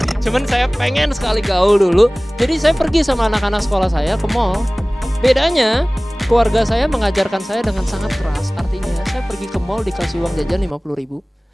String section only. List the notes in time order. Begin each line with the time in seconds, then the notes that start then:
Already playing: G3
0.02 D4 A#4
3.83 G#3 C4 D#4
7.64 G3 D4 A#4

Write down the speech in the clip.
Cuman saya pengen sekali gaul dulu, jadi saya pergi sama anak-anak sekolah saya ke mall. Bedanya, keluarga saya mengajarkan saya dengan sangat keras, artinya saya pergi ke mall dikasih uang jajan 50 ribu,